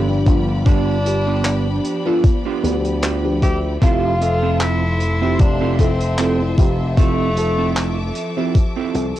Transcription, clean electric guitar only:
0.66 0.96 B3 loud
0.66 0.97 D4 loud
0.66 0.97 F4 loud
0.66 0.97 G4 loud
1.27 1.66 B3 medium
1.27 1.66 D4 medium
1.27 1.67 F4 medium
1.27 1.67 G4 loud
2.06 2.24 B3 medium
2.06 2.24 D4 medium
2.06 2.24 F4 medium
2.06 2.24 A4 loud
2.45 2.74 B3 loud
2.45 2.74 D4 loud
2.45 2.74 F4 loud
2.45 2.75 G4 loud
3.03 3.24 B3 medium
3.03 3.24 D4 medium
3.03 3.25 F4 medium
3.03 3.25 G4 loud
3.81 4.12 C4 loud
3.81 4.12 E4 loud
3.81 4.13 F4 loud
3.81 4.13 A4 loud
4.42 4.82 C4 medium
4.42 4.82 E4 medium
4.42 4.82 F4 medium
4.42 4.83 A4 loud
5.21 5.39 C4 medium
5.21 5.39 E4 medium
5.21 5.40 F4 medium
5.21 5.40 A4 loud
5.60 5.90 C4 loud
5.60 5.90 E4 loud
5.60 5.90 F4 loud
5.60 5.90 A4 loud
6.18 6.40 C4 medium
6.18 6.40 E4 medium
6.18 6.40 F4 medium
6.18 6.40 G4 loud
6.97 7.28 C4 loud
6.97 7.28 E4 loud
6.97 7.28 F4 loud
6.97 7.28 A4 loud
7.58 7.98 C4 medium
7.58 7.98 E4 medium
7.58 7.98 F4 medium
7.58 7.98 A4 loud
8.37 8.55 C4 loud
8.37 8.55 E4 medium
8.37 8.56 F4 medium
8.37 8.56 A4 loud
8.76 9.05 C4 loud
8.76 9.06 E4 loud
8.76 9.06 F4 loud
8.76 9.06 A4 loud

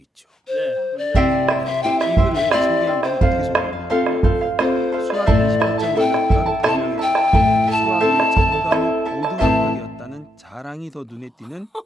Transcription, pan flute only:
0.48 0.99 C5 medium
0.98 1.65 D5 medium
1.65 1.84 E5 medium
1.83 2.01 G5 medium
2.00 2.33 E5 medium
2.34 2.53 E5 medium
2.52 3.03 D5 medium
3.04 3.69 C5 medium
4.62 5.14 C5 medium
5.13 5.80 D5 medium
5.80 6.00 E5 medium
5.99 6.67 G5 medium
6.68 6.75 A5 medium
7.02 7.73 G5 loud
7.71 9.07 A5 medium
9.42 9.73 A5 medium

